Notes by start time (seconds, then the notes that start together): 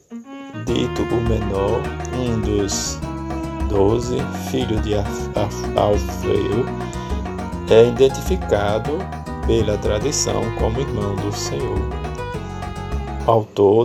0.10 A#3
0.25 C#4
0.54 D#4
0.67 D#2 D#3 A#3 C#4 F4 F#4 A#4 C#5 D#5, pandeiro, maracas, surdo
0.83 A#4 C#5 D#5, pandeiro, maracas
0.95 A#3 C#4, muted cavaquinho stroke, pandeiro, tamborim, surdo
1.09 D#2 A#4 C#5 D#5, pandeiro, maracas
1.26 A#1 A#2, pandeiro, tamborim, maracas, surdo
1.41 A#3 C#4 F#4 A#4 C#5 D#5, pandeiro, tamborim, maracas
1.54 F#4 A#4 C#5 D#5, pandeiro, maracas
1.68 D#2 A#4 C#5 D#5, pandeiro, maracas, surdo
1.84 D#2 D#3 A#3 C#4 D#4 F#4 A#4 C#5 D#5, pandeiro, tamborim, maracas, surdo
1.99 F4 A#4 C#5 D#5, pandeiro, tamborim, maracas
2.13 pandeiro, tamborim, maracas
2.26 D#2 F#4 A#4 C#5 D#5, pandeiro, maracas, surdo
2.43 A#1 A#2 A#3 C#4 F#4, pandeiro, tamborim, maracas, surdo
2.58 D#4 A#4 C#5 D#5, pandeiro, tamborim, maracas, surdo
2.71 A#3 C#4 F#4 A#4 C#5 D#5, pandeiro, tamborim
2.85 D#2 C#4 A#4 C#5 D#5, pandeiro, maracas, surdo
3.01 C#2 C#3 E3 B3 D#4 E4 B4 C#5 E5, pandeiro, maracas, surdo
3.16 B4 C#5 E5, pandeiro, maracas
3.30 E3 B3 D#4, muted cavaquinho stroke, pandeiro, tamborim, surdo
3.43 C#2 B4 C#5 E5, pandeiro, maracas
3.60 G#1 G#2, pandeiro, tamborim, maracas, surdo
3.75 E3 B3 B4 C#5 E5, pandeiro, tamborim, maracas
3.88 E4 B4 C#5 E5, pandeiro
4.02 F2 B4 C#5 E5, pandeiro, maracas, surdo
4.18 F#2 E3 A#3 D#4 E4 A#4 C#5 F#5, pandeiro, tamborim, maracas, surdo
4.34 A#4 C#5 F#5, pandeiro, tamborim, maracas
4.47 pandeiro, tamborim
4.60 F#2 A#4 C#5 F#5, pandeiro, maracas, surdo
4.76 C#2 C#3 E3 A#3 D#4, pandeiro, tamborim, maracas, surdo
4.92 A#4 C#5 F#5, pandeiro, tamborim, maracas, surdo
5.04 E3 A#3 D#4 E4 F#4 A#4 C#5 F#5, pandeiro, tamborim, maracas
5.18 C#2 A#4 C#5 F#5, pandeiro, maracas, surdo
5.35 B1 B2 F3 A#3 D#4 F4 A#4 B4 D#5, pandeiro, maracas, surdo
5.50 F#4 A#4 B4 D#5, pandeiro, maracas
5.63 F3 A#3 D#4, pandeiro, tamborim, maracas, surdo
5.76 B1 G#4 A#4 B4 D#5, pandeiro, maracas
5.93 F#2 F4, pandeiro, tamborim, maracas, surdo
6.08 F3 A#3 D#4 A#4 B4 D#5, pandeiro, tamborim, maracas
6.21 D#4 F#4 A#4 B4 D#5, pandeiro
6.35 B1 A#4 B4 D#5, pandeiro, maracas, surdo
6.51 B1 B2 F3 A#3 D#4 A#4 B4 D#5, pandeiro, tamborim, maracas, surdo
6.66 F3 A#3 D#4 A#4 B4 D#5, pandeiro, tamborim, maracas
6.80 F4, pandeiro, tamborim, maracas
6.93 B1 A#4 B4 D#5, pandeiro, maracas, surdo
7.10 F#2 F3 A#3 D#4 G#4, pandeiro, tamborim, maracas, surdo
7.25 F#4 A#4 B4 D#5, pandeiro, tamborim, maracas, surdo
7.38 F3 A#3 D#4 A#4 B4 D#5, pandeiro, tamborim, maracas
7.51 F2 F4 A#4 B4 D#5, pandeiro, maracas, surdo
7.68 A#1 A#3 C#4 G#4 A#4 C5 C#5 F5 G#5, pandeiro, maracas, surdo
7.83 C#5 F5 G#5, pandeiro, maracas
7.96 pandeiro, tamborim, surdo
8.09 A#1 C#4 G#4 C5 C#5 F5 G#5, pandeiro, maracas
8.26 F2 F3, pandeiro, tamborim, maracas, surdo
8.41 C#4 G#4 C5 C#5 F5 G#5, pandeiro, tamborim, maracas
8.54 A#4 C#5 F5 G#5, pandeiro
8.68 A#1 B3 C#4 G4 C#5 F5 G#5, pandeiro, maracas, surdo
8.85 D#2 D#3 D#4 G4 B4 D#5, pandeiro, tamborim, maracas, surdo
9.00 G4 B4 D#5, pandeiro, tamborim, maracas
9.12 pandeiro, tamborim
9.26 D#2 B3 C#4 G4 B4 D#5, pandeiro, maracas, surdo
9.43 B1 D#3 B3, pandeiro, tamborim, maracas, surdo
9.58 B3 C#4 G4 B4 D#5, surdo, pandeiro, maracas
9.71 D#4 G4 B4 D#5, pandeiro
9.85 D#2 D#4 G4 B4 D#5, pandeiro, maracas, surdo
10.00 G#1 G#3 B3 F4 F#4 G#4 A#4 B4 D#5, pandeiro, maracas, surdo
10.16 G#4 B4 D#5, pandeiro, maracas
10.29 B3 A#4, muted cavaquinho stroke, pandeiro, tamborim, surdo
10.42 G#1 G#4 B4 D#5, pandeiro, maracas
10.59 D#2 D#3, pandeiro, tamborim, maracas, surdo
10.74 B3 F#4 G#4 A#4 B4 D#5, pandeiro, tamborim, maracas
10.88 F#4 G#4 B4 D#5, pandeiro
11.01 G#1 G#4 B4 D#5, pandeiro, maracas, surdo
11.17 G#1 G#3 B3 D#4 F#4 G#4 A#4 B4 D#5, pandeiro, tamborim, maracas, surdo
11.33 F4 G#4 B4 D#5, pandeiro, tamborim, maracas
11.46 pandeiro, tamborim
11.59 G#1 F#4 G#4 B4 D#5, pandeiro, maracas, surdo
11.76 D#2 D#3 B3 F#4 A#4, pandeiro, tamborim, maracas, surdo
11.91 G#4 B4 D#5, pandeiro, tamborim, maracas, surdo
12.04 B3 F#4 G#4 A#4 B4 D#5, pandeiro, tamborim
12.18 G#1 G#4 B4 D#5, pandeiro, maracas, surdo
12.34 F#1 F#3 A3 E4 G#4 A4 C#5 F#5, pandeiro, maracas, surdo
12.49 A4 C#5 F#5, pandeiro, maracas
12.62 A3 E4 G#4, muted cavaquinho stroke, pandeiro, tamborim, maracas, surdo
12.76 F#1 A4 C#5 F#5, pandeiro, maracas
12.92 C#2 C#3, pandeiro, tamborim, maracas, surdo
13.07 A3 E4 G#4 A4 C#5 F#5, pandeiro, tamborim, maracas
13.20 E4 A4 C#5 F#5, pandeiro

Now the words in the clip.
dito o menor, um dos 12, filho de Alfeu, é identificado pela tradição como irmão do Senhor. Autor